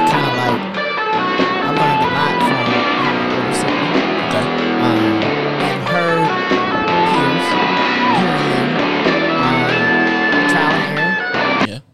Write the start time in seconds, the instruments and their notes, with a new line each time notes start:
Already playing: distorted electric guitar E2 E3, lead electric guitar A4
0.10 fingered electric bass D1, distorted electric guitar D2 D3, lead electric guitar B4, kick, ride
0.48 fingered electric bass G1, distorted electric guitar G2 G3, kick, ride
0.61 muted fingered electric bass stroke, muted distorted electric guitar stroke
0.74 lead electric guitar D5, ride
0.98 lead electric guitar A4
1.12 fingered electric bass B0, distorted electric guitar B1, ride
1.19 lead electric guitar F#4
1.27 snare
1.38 fingered electric bass B0, distorted electric guitar B1, snare, ride
1.62 lead electric guitar A4
1.76 fingered electric bass F1, distorted electric guitar F2 F3, kick, ride
2.02 lead electric guitar B4, ride
2.40 fingered electric bass B0, distorted electric guitar B1 B2, kick, ride
2.47 lead electric guitar D5
2.54 fingered electric bass F#1, distorted electric guitar F#2 F#3
2.66 fingered electric bass B0, distorted electric guitar B1 B2, kick, crash
3.05 ride
3.30 ride
3.68 fingered electric bass D1, distorted electric guitar D2 D3, kick, ride
3.83 snare
3.93 fingered electric bass E1, distorted electric guitar E2 E3, snare, ride
4.32 ride
4.58 ride
4.96 ride
5.22 fingered electric bass D1, distorted electric guitar D2 D3, kick, ride
5.60 fingered electric bass G1, distorted electric guitar G2 G3, kick, ride
5.73 muted fingered electric bass stroke, muted distorted electric guitar stroke
5.87 lead electric guitar D5, ride
6.08 lead electric guitar A4
6.24 fingered electric bass B0, distorted electric guitar B1, ride
6.29 lead electric guitar F#4
6.39 snare
6.49 fingered electric bass B0, distorted electric guitar B1, snare, ride
6.72 lead electric guitar A4
6.87 fingered electric bass F1, distorted electric guitar F2 F3, kick, ride
7.13 lead electric guitar B4, ride
7.51 fingered electric bass B0, distorted electric guitar B1 B2, kick, ride
7.58 lead electric guitar B4
7.64 fingered electric bass F#1, distorted electric guitar F#2 F#3
7.76 fingered electric bass B0, distorted electric guitar B1 B2, kick, crash
8.15 ride
8.40 ride
8.78 fingered electric bass D1, distorted electric guitar D2 D3, kick, ride
8.93 snare
9.04 fingered electric bass E1, distorted electric guitar E2 E3, lead electric guitar D5, snare, ride
9.29 lead electric guitar E5
9.43 ride
9.50 lead electric guitar F#5
9.69 lead electric guitar A5, ride
10.07 ride
10.32 fingered electric bass D1, distorted electric guitar D2 D3, kick, ride
10.70 fingered electric bass G1, distorted electric guitar G2 G3, kick, ride
10.83 muted distorted electric guitar stroke, muted fingered electric bass stroke
10.96 lead electric guitar A5, ride
11.20 lead electric guitar F#5
11.34 fingered electric bass C1, distorted electric guitar C2 C3, kick, ride
11.41 lead electric guitar D5
11.60 fingered electric bass E1, distorted electric guitar E2 E3, lead electric guitar D5, snare, ride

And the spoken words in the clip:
kind of like I learned a lot from having an older sibling okay. um, and her peers, hearing them, um, trial and error, Yeah.